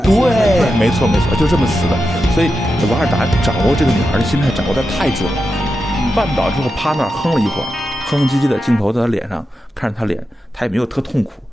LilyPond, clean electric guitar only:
\new Staff \with { instrumentName = "Clean electric guitar" } { \clef bass \time 4/4 \key bes \mixolydian \tempo 4 = 109 bes,8 f8 bes8 d'8 bes'8 d'8 bes8 f'8 | bes,8 f8 bes8 d'8 bes'8 d'8 bes8 f'8 | c,8 g,8 c8 g8 ees'8 g8 c8 bes8 | c,8 g,8 c8 g8 ees'8 g8 c8 bes8 | }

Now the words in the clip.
对，没错没错，就这么死的。所以瓦尔达掌握这个女孩的心态掌握的太准了。绊倒之后趴那儿哼了一会儿，哼哼唧唧的镜头在他脸上看着他脸，他也没有特痛苦。